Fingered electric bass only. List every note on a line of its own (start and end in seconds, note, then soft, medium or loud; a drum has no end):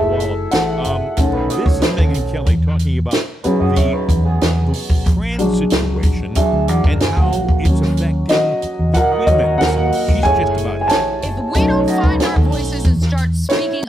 0.00 0.45 F#1 loud
0.53 0.81 A1 medium
0.85 1.00 F#1 medium
1.18 1.46 B1 medium
1.66 1.80 C#2 medium
1.98 2.13 D#2 medium
2.15 2.43 B1 medium
2.47 3.04 E2 medium
3.45 muted fingered electric bass stroke soft
3.61 3.75 F#2 medium
4.09 4.37 E2 medium
4.42 4.70 E2 medium
4.90 5.04 B1 medium
5.06 5.63 A#1 medium
5.72 6.00 C#2 medium
6.04 6.18 A#1 medium
6.52 6.69 D2 medium
6.69 6.83 E2 medium
6.84 7.13 F#2 medium
7.17 7.31 D2 medium
7.33 7.62 A#1 medium
7.65 8.23 D#2 medium
8.63 muted fingered electric bass stroke soft
8.79 8.93 E2 medium
9.27 9.56 D#2 medium
9.61 9.89 D#2 medium
10.09 10.23 C#2 medium
10.25 10.90 F#1 medium
10.90 11.19 A1 medium
11.23 11.37 F#1 medium
11.55 11.84 B1 loud
12.04 12.18 C#2 medium
12.36 12.51 D#2 medium
12.53 12.82 B1 medium
12.85 13.42 E2 loud